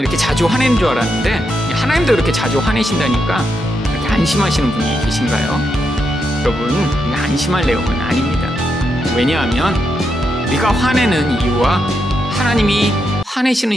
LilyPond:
<<
  \new Staff \with { instrumentName = "Lead electric guitar" } { \time 4/4 \key a \mixolydian \tempo 4 = 127 cis''8 b'8 cis''4 fis''4 e''4 | cis''8 e''4 d''8 cis''4 r4 | d''8 cis''8 d''4 g''4 fis''4 | d''8 fis''4 e''8 d''4 r4 |
e''8 d''8 e''4 a''4 fis''4 | e''8 d''8 e''4 a''4 fis''4 | d''8 cis''4. d''2 | }
  \new Staff \with { instrumentName = "Ambient pad" } { \time 4/4 \key a \mixolydian << { r1 | r1 | r1 | r1 |
e''1 | fis''1~ | fis''1 | } \\ { r1 | r1 | r1 | r1 |
<fis' d''>1~ | <fis' d''>1 | <g' b'>1 | } >> }
  \new Staff \with { instrumentName = "Overdriven electric guitar" } { \time 4/4 \key a \mixolydian <a, e a cis' e'>8 <a cis' e'>8 <e a cis' e'>8 <a cis' e'>8 <a, e a cis' e'>8 <a cis' e'>8 <e a cis' e'>8 <a cis' e'>8 | <a, e a cis' e'>8 <a cis' e'>8 <e a cis' e'>8 <a cis' e'>8 <a, e a cis' e'>8 <a cis' e'>8 <e a cis' e'>8 <a cis' e'>8 | <d a d' fis'>8 <a d' fis'>8 <d a d' fis'>8 <a d' fis'>8 <d a d' fis'>8 <a d' fis'>8 <d a d' fis'>8 <a d' fis'>8 | <d a d' fis'>8 <a d' fis'>8 <d a d' fis'>8 <a d' fis'>8 <d a d' fis'>8 <a d' fis'>8 <d a d' fis'>8 <a d' fis'>8 |
<e, b, e b d' gis'>8 <e b d' gis'>8 <e b d' gis'>8 <e b d' gis'>8 <e, b, e b d' gis'>8 <e b d' gis'>8 <e b d' gis'>8 <e b d' gis'>8 | <e, b, e b d' gis'>8 <e b d' gis'>8 <e b d' gis'>8 <e b d' gis'>8 <e, b, e b d' gis'>8 <e b d' gis'>8 <e b d' gis'>8 <e b d' gis'>8 | <g, d g b d' g'>8 <g b d' g'>8 <g b d' g'>8 <g b d' g'>8 <g, d g b d' g'>8 <g b d' g'>8 <g b d' g'>8 <g b d' g'>8 | }
  \new Staff \with { instrumentName = "Distorted electric guitar" } { \clef bass \time 4/4 \key a \mixolydian <a, e a>8 <e a>8 <a, e a>8 <e a>8 <a, e a>8 <e a>8 <a, e a>8 <e a>8 | <a, e a>8 <e a>8 <a, e a>8 <e a>8 <a, e a>8 <e a>8 <a, e a>8 <e a>8 | <d a d'>8 <a d'>8 <d a d'>8 <a d'>8 <d a d'>8 <a d'>8 <d a d'>8 <a d'>8 | <d a d'>8 <a d'>8 <d a d'>8 <a d'>8 <d a d'>8 <a d'>8 <d a d'>8 <a d'>8 |
<e, b, e>8 <b, e>8 <e, b, e>8 <b, e>8 <e, b, e>8 <b, e>8 <e, b, e>8 <b, e>8 | <e, b, e>8 <b, e>8 <e, b, e>8 <b, e>8 <e, b, e>8 <b, e>8 <e, b, e>8 <b, e>8 | <g, d g>8 <d g>8 <g, d g>8 <d g>8 <g, d g>8 <d g>8 <g, d g>8 <d g>8 | }
  \new Staff \with { instrumentName = "Fingered electric bass" } { \clef bass \time 4/4 \key a \mixolydian a,,8 a,,8 a,,4 a,,8 e,8 a,,8 a,,8 | a,,8 a,,8 a,,4 a,,8 a,,8 a,,8 a,,8 | d,8 d,8 d,4 d,8 a,8 d,8 d,8 | d,8 d,8 d,4 d,8 d,8 d,8 d,8 |
e,,8 e,,8 e,,4 e,,8 b,,8 e,,8 e,,8 | e,,8 e,,8 e,,4 e,,8 e,,8 e,,8 e,,8 | g,,8 g,,8 g,,4 g,,8 d,8 g,,8 g,,8 | }
  \new DrumStaff \with { instrumentName = "Drums" } \drummode { \time 4/4 <hho bd>8 bd8 hho8 bd8 hho8 bd8 hho4 | <hho bd>8 bd8 hho8 bd8 hho8 bd8 hho4 | <hho bd>8 bd8 hho8 bd8 hho8 bd8 hho4 | <hho bd>8 bd8 hho8 bd8 hho8 bd8 hho4 |
<hho bd>8 bd8 <hho sn>8 bd8 hho8 bd8 <hho sn>4 | <hho bd>8 bd8 <hho sn>8 bd8 hho8 bd8 <hho sn>4 | <hho bd>8 bd8 <hho sn>8 bd8 hho8 bd8 <hho sn>8 sn8 | }
>>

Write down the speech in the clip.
이렇게 자주 화내는 줄 알았는데 하나님도 이렇게 자주 화내신다니까 이렇게 안심하시는 분이 계신가요? 여러분 안심할 내용은 아닙니다. 왜냐하면 우리가 화내는 이유와 하나님이 화내시는